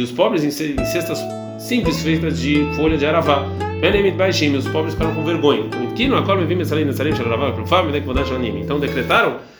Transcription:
0.77 upright bass A2, steel-string acoustic guitar A2, resonator guitar played with a steel bar E5
1.12 steel-string acoustic guitar F#4
1.30 steel-string acoustic guitar A4
1.48 steel-string acoustic guitar C#4
1.82 upright bass E2, steel-string acoustic guitar E3 A4, resonator guitar played with a steel bar C#5
2.16 steel-string acoustic guitar E4
2.52 steel-string acoustic guitar E4, resonator guitar played with a steel bar A4
2.87 upright bass F#2
3.22 steel-string acoustic guitar E4, resonator guitar played with a steel bar G4
3.57 steel-string acoustic guitar C#4, resonator guitar played with a steel bar A4
3.93 upright bass G#2, steel-string acoustic guitar E3 E4
4.28 steel-string acoustic guitar E4
4.64 steel-string acoustic guitar E4, resonator guitar played with a steel bar G4
4.98 upright bass A2, steel-string acoustic guitar A2
5.03 resonator guitar played with a steel bar A4
5.34 steel-string acoustic guitar E4
5.70 steel-string acoustic guitar C#4, resonator guitar played with a steel bar G4
6.03 upright bass G#2, steel-string acoustic guitar E3 E4
6.40 steel-string acoustic guitar E4
6.75 steel-string acoustic guitar E4
7.08 upright bass F#2, steel-string acoustic guitar A2, resonator guitar played with a steel bar A4
7.47 steel-string acoustic guitar E4
7.82 steel-string acoustic guitar C#4
8.14 upright bass E2, steel-string acoustic guitar E3 A4, resonator guitar played with a steel bar C5
8.50 steel-string acoustic guitar E4
8.87 steel-string acoustic guitar A4, resonator guitar played with a steel bar C#5

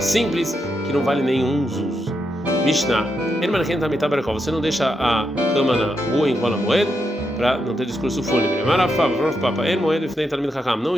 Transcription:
Already playing: grand piano G1, saxophone section G3 D4 E4 B4
0.16 saxophone section G3 D4 E4 A4
0.27 grand piano E3 B3 C4 D4
0.52 saxophone section F3 D4 A4 A#4
0.63 grand piano G2 G3
0.99 grand piano G3 A3 A#3 C4 F4
1.36 grand piano F#2
1.71 grand piano F#3 G#3 A#3 E4
2.07 grand piano F2 A3
2.43 grand piano F3 G3 A3 B3 E4, saxophone section C4 G4 A4 D5
2.81 grand piano C2, saxophone section A3 E4 G4 C5
3.05 saxophone section A3 E4 G4 C5
3.16 grand piano F3 G3 A3 B3 E4, saxophone section A3 E4 G4 B4
3.41 saxophone section G3 C#4 E4 A4
3.53 grand piano A1
3.89 grand piano G3 A3 C#4
4.26 grand piano E1
4.63 grand piano G3 A3 C#4
5.00 grand piano D2 D3
5.35 grand piano F3 G3 C4 D4 E4, saxophone section C4 F4 A4 D5
5.71 grand piano A1 A2, saxophone section G3 C4 E4 B4
5.97 saxophone section F3 C4 E4 A4
6.07 grand piano F3 G3 C4 D4 E4
6.34 saxophone section G#3 D4 F4 B4
6.44 grand piano G2
6.81 grand piano G#3 B3 F4 G4
7.18 grand piano D2
7.54 grand piano G#3 B3 F4 G4
7.90 grand piano C2 E3
8.25 grand piano B3 C4 D4 E4, saxophone section B3 E4 G4 D5
8.64 grand piano G1 B2, saxophone section G3 D4 E4 C5
8.87 saxophone section G3 D4 E4 C5
8.99 grand piano B3 C4 D4 E4
9.24 saxophone section G3 D4 F4 A#4
9.35 grand piano G2
9.71 grand piano G3 A#3 F4
10.08 grand piano C2

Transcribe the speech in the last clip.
simples que não vale nenhum uso. Mishnah. Você não deixa a cama na rua em Rola Moed para não ter discurso fúnebre. Não